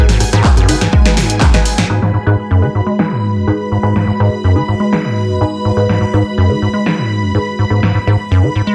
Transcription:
Already playing: ambient pad G#3 F#4 B4 F#5, string machine G#5
0.09 acid bass G#2, snare, open hi-hat
0.20 acid bass G#2, cross-stick, open hi-hat
0.33 acid bass G#2, synth stab D#4 G#4 B4, cross-stick, snare, closed hi-hat
0.44 kick, clap
0.57 acid bass F#2, cross-stick, closed hi-hat
0.69 acid bass D#3, synth stab D#4 G#4 B4, open hi-hat
0.81 acid bass G#2, cross-stick, snare, closed hi-hat
0.93 acid bass G#3, kick
1.06 synth stab D#4 G#4 B4, snare, closed hi-hat
1.17 acid bass G#2, snare, open hi-hat
1.30 closed hi-hat
1.41 acid bass F#2, kick, snare, clap
1.54 acid bass G#2, synth stab D#4 G#4 B4, snare, closed hi-hat
1.65 open hi-hat
1.78 acid bass G#2, snare, closed hi-hat
1.89 acid bass G#2, ambient pad G#3, synth stab D#4 G#4 B4, string machine B5
1.95 ambient pad F#4
2.02 acid bass G#2, snare
2.14 acid bass G#2
2.27 acid bass G#2, synth stab D#4 G#4 B4
2.39 ambient pad B4
2.51 acid bass F#2
2.58 ambient pad D#5
2.62 acid bass D#3, synth stab D#4 G#4 B4
2.75 acid bass G#2
2.87 acid bass G#3
2.99 synth stab D#4 G#4 B4, snare
3.11 acid bass G#2
3.35 acid bass F#2
3.48 acid bass G#2, synth stab D#4 G#4 B4
3.72 acid bass G#2
3.83 acid bass G#2, synth stab D#4 G#4 B4
3.96 acid bass G#2, snare
4.07 acid bass G#2
4.20 acid bass G#2, synth stab D#4 G#4 B4
4.44 acid bass F#2
4.56 acid bass D#3, synth stab D#4 G#4 B4
4.68 acid bass G#2
4.80 acid bass G#3
4.93 synth stab D#4 G#4 B4, snare
5.04 acid bass G#2
5.28 acid bass F#2
5.41 acid bass G#2, synth stab D#4 G#4 B4
5.65 acid bass G#2
5.77 acid bass G#2, synth stab D#4 G#4 B4
5.89 acid bass G#2, snare
6.01 acid bass G#2
6.14 acid bass G#2, synth stab D#4 G#4 B4
6.38 acid bass F#2
6.49 acid bass D#3, synth stab D#4 G#4 B4
6.62 acid bass G#2
6.74 acid bass G#3
6.86 synth stab D#4 G#4 B4, snare
6.98 acid bass G#2
7.22 acid bass F#2
7.35 acid bass G#2, synth stab D#4 G#4 B4
7.59 acid bass G#2
7.70 acid bass G#2, synth stab D#4 G#4 B4
7.83 acid bass G#2, snare
7.95 acid bass G#2
8.07 acid bass G#2, synth stab D#4 G#4 B4
8.31 acid bass F#2
8.43 acid bass D#3, synth stab D#4 G#4 B4
8.55 acid bass G#2
8.67 acid bass G#3

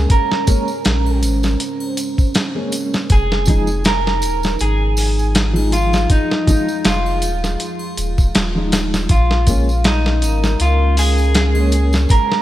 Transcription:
Already playing: felt piano G#3 A#3 C#4, ambient pad G#3 C#4, clean electric guitar G#4
0.10 clean electric guitar A#4, ambient pad C5, kick, closed hi-hat, tambourine
0.32 snare
0.46 felt piano G#3 A#3 C#4, kick, closed hi-hat, tambourine
0.68 tambourine
0.84 sub bass A#1, snare, closed hi-hat, tambourine
1.06 triangle
1.23 sub bass G#1, closed hi-hat, tambourine
1.43 snare, tambourine
1.60 closed hi-hat, tambourine
1.80 triangle
1.97 closed hi-hat, tambourine
2.18 kick, tambourine
2.34 snare, closed hi-hat, tambourine
2.55 felt piano G#3 A#3 C#4
2.72 closed hi-hat, tambourine
2.94 snare, tambourine
3.09 sub bass F1, ambient pad F3 D#4 G#4, clean electric guitar G#4, kick, closed hi-hat, tambourine
3.32 snare
3.46 felt piano F3 G#3 D#4, kick, closed hi-hat, tambourine
3.67 tambourine
3.84 clean electric guitar A#4, snare, closed hi-hat, tambourine
4.07 snare
4.22 sub bass D#1, closed hi-hat, tambourine
4.43 snare, tambourine
4.59 sub bass G#1, clean electric guitar G#4, closed hi-hat, tambourine
4.97 open hi-hat, tambourine
5.19 tambourine
5.35 snare, closed hi-hat, tambourine
5.53 felt piano F3 G#3, triangle
5.59 felt piano D#4
5.72 clean electric guitar F4, closed hi-hat, tambourine
5.93 snare, tambourine
6.10 clean electric guitar D#4, ambient pad F4, kick, closed hi-hat, tambourine
6.31 snare
6.47 felt piano F3 G#3 D#4, kick, closed hi-hat, tambourine
6.68 tambourine
6.85 sub bass F1, clean electric guitar F4, snare, closed hi-hat, tambourine
7.06 triangle
7.22 sub bass D#1, closed hi-hat, tambourine
7.44 snare, tambourine
7.60 closed hi-hat, tambourine
7.79 triangle
7.97 sub bass D#1, closed hi-hat, tambourine
8.18 kick, tambourine
8.35 sub bass D#1, snare, closed hi-hat, tambourine
8.55 felt piano F3 G#3 D#4
8.72 snare, closed hi-hat, tambourine
8.94 snare, tambourine
9.09 sub bass A#1, ambient pad G#3 C#4 A#4, clean electric guitar F4, kick, closed hi-hat, tambourine
9.31 snare
9.47 felt piano G#3 A#3 C#4, kick, closed hi-hat, tambourine
9.69 tambourine
9.84 clean electric guitar D#4, snare, closed hi-hat, tambourine
10.06 snare
10.22 sub bass G#1, closed hi-hat, tambourine
10.44 snare, tambourine
10.60 sub bass C#2, clean electric guitar F4, closed hi-hat, tambourine
10.97 clean electric guitar G#4, open hi-hat, tambourine
11.18 tambourine
11.35 snare, closed hi-hat, tambourine
11.54 felt piano G#3 A#3, triangle
11.60 felt piano C#4
11.72 closed hi-hat, tambourine
11.93 snare, tambourine
12.09 clean electric guitar A#4, ambient pad C5, kick, closed hi-hat, tambourine
12.32 snare

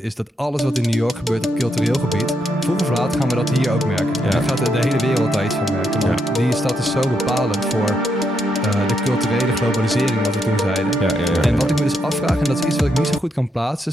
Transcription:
0.59 synth drone D3 A3 E4 F4, analog synth pad D4, synth pluck D4, closed hi-hat
0.76 closed hi-hat
0.84 closed hi-hat
0.93 synth pluck D4, closed hi-hat
1.00 analog synth pad F3
1.10 closed hi-hat
1.27 synth pluck A4, closed hi-hat
1.39 analog synth pad A4
1.44 synth pluck D4, closed hi-hat
1.53 analog synth pad D5
1.61 closed hi-hat
1.78 synth pluck D4, closed hi-hat
1.86 closed hi-hat
1.95 closed hi-hat
2.12 synth pluck A4, closed hi-hat
2.20 closed hi-hat
2.29 synth pluck D4, closed hi-hat
2.46 closed hi-hat
2.62 synth pluck D4, closed hi-hat
2.79 closed hi-hat
2.96 synth pluck A4, closed hi-hat
3.13 synth pluck D4, closed hi-hat
3.22 closed hi-hat
3.30 closed hi-hat
3.47 synth pluck D4, closed hi-hat
3.56 closed hi-hat
3.64 closed hi-hat
3.81 synth pluck A4, closed hi-hat
3.88 analog synth pad E5
3.98 synth pluck D4, closed hi-hat
4.10 analog synth pad G4
4.15 closed hi-hat
4.32 synth pluck D4, closed hi-hat
4.49 closed hi-hat
4.57 closed hi-hat
4.66 synth pluck A4, closed hi-hat
4.83 synth pluck D4, closed hi-hat
4.91 closed hi-hat
5.00 closed hi-hat
5.17 synth pluck D4, closed hi-hat
5.34 closed hi-hat
5.51 synth pluck F4, closed hi-hat
5.67 synth pluck D4, closed hi-hat
5.84 synth pluck E4, closed hi-hat
5.93 closed hi-hat
6.01 synth drone G3 D4 A4 A#4, synth pluck D4, closed hi-hat
6.18 closed hi-hat
6.27 closed hi-hat
6.35 synth pluck A#4, closed hi-hat
6.52 synth pluck D4, closed hi-hat
6.69 closed hi-hat
6.79 analog synth pad A#3
6.86 synth pluck D4, closed hi-hat
6.92 analog synth pad D5
7.03 closed hi-hat
7.20 synth pluck A#4, closed hi-hat
7.28 closed hi-hat
7.37 synth pluck D4, closed hi-hat
7.54 closed hi-hat
7.62 closed hi-hat
7.71 synth pluck D4, closed hi-hat
7.88 closed hi-hat
8.05 synth pluck A#4, closed hi-hat
8.22 synth pluck D4, closed hi-hat
8.39 closed hi-hat
8.56 synth pluck D4, closed hi-hat
8.64 closed hi-hat
8.72 closed hi-hat
8.89 synth pluck A#4, closed hi-hat
8.98 closed hi-hat
9.06 synth pluck D4, closed hi-hat
9.23 closed hi-hat
9.40 synth pluck D4, closed hi-hat
9.57 closed hi-hat
9.74 synth pluck A#4, closed hi-hat
9.91 synth pluck D4, closed hi-hat
10.00 closed hi-hat
10.08 closed hi-hat
10.25 synth pluck D4, closed hi-hat
10.33 closed hi-hat
10.42 closed hi-hat
10.59 synth pluck A#4, closed hi-hat
10.76 synth pluck D4, closed hi-hat, swell
10.93 closed hi-hat
11.10 synth pluck D4, closed hi-hat
11.27 closed hi-hat
11.35 closed hi-hat
11.44 synth drone D3 A3 E4 F4, synth pluck D4, kick, closed hi-hat
11.60 analog synth pad F3, closed hi-hat
11.69 closed hi-hat
11.78 synth pluck D4, closed hi-hat
11.95 closed hi-hat
12.12 synth pluck A4, closed hi-hat
12.28 synth pluck D4, analog synth pad A4, kick, closed hi-hat
12.45 closed hi-hat
12.62 synth pluck D4, closed hi-hat
12.71 closed hi-hat
12.79 kick, closed hi-hat
12.96 synth pluck A4, closed hi-hat
13.05 closed hi-hat
13.13 synth pluck D4, closed hi-hat

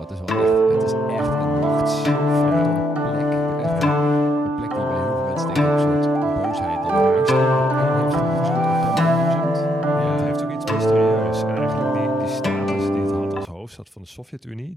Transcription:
Already playing: guzheng D3, hammered dulcimer A3 C4 D4
0.28 guzheng A2, bass clarinet A2, hammered dulcimer A3, xiao A4, high woodblock
0.38 xiao G4
0.44 hammered dulcimer A3, xiao A4
0.68 bass clarinet D3
0.74 bass clarinet C3, hammered dulcimer C4, xiao C5
1.11 xiao E5
1.18 bass clarinet D3, hammered dulcimer D4, xiao D5, low woodblock
1.56 hammered dulcimer G4
1.63 hammered dulcimer E4, xiao E5
2.05 guzheng D3, bass clarinet D3, hammered dulcimer D4, xiao D5, high woodblock
2.14 bass clarinet C3
2.22 bass clarinet D3
2.52 bass clarinet E3, xiao E5
2.88 bass clarinet E3
2.95 bass clarinet D3, hammered dulcimer D4, xiao D5, low woodblock
3.62 bass clarinet E3, xiao E5
3.78 guzheng D3, xiao E5
3.83 bass clarinet D3, hammered dulcimer D4, xiao D5, high woodblock
4.70 bass clarinet C3, hammered dulcimer C4, xiao C5, low woodblock
5.36 bass clarinet E3, hammered dulcimer E4, xiao E5
5.45 xiao A5 C6
5.51 bass clarinet E3, xiao E5 G5
5.55 guzheng D3, bass clarinet D3, hammered dulcimer D4, xiao D5, high woodblock
6.16 xiao G5
6.21 hammered dulcimer E4, xiao E5
6.44 xiao G5, low woodblock
6.51 xiao A5
6.58 xiao G5
6.66 xiao A5
6.76 xiao G5
6.83 hammered dulcimer A4, xiao A5
6.89 bass clarinet G3, hammered dulcimer G4, xiao G5
7.28 guzheng C3, bass clarinet C3, hammered dulcimer C4, xiao C5, high woodblock
7.70 bass clarinet D3, hammered dulcimer D4, xiao D5
8.12 bass clarinet E3, hammered dulcimer E4, xiao E5, low woodblock
8.55 hammered dulcimer G4, xiao G5
8.93 bass clarinet G3, xiao G5
8.97 guzheng E3, bass clarinet E3, hammered dulcimer E4, xiao E5, high woodblock
9.36 bass clarinet E3
9.42 bass clarinet D3, xiao D5
9.83 bass clarinet D3, hammered dulcimer D4, xiao D5, low woodblock
10.65 guzheng A2, xiao C5
10.69 bass clarinet A2, hammered dulcimer A3, xiao A4, high woodblock
11.17 xiao C5
11.57 bass clarinet D3, hammered dulcimer D4, xiao D5, low woodblock
11.77 bass clarinet C3, hammered dulcimer C4, xiao C5
12.43 bass clarinet G2, hammered dulcimer G3, guzheng G3, high woodblock
12.48 xiao G4
12.68 guzheng D4
13.36 high woodblock, low woodblock

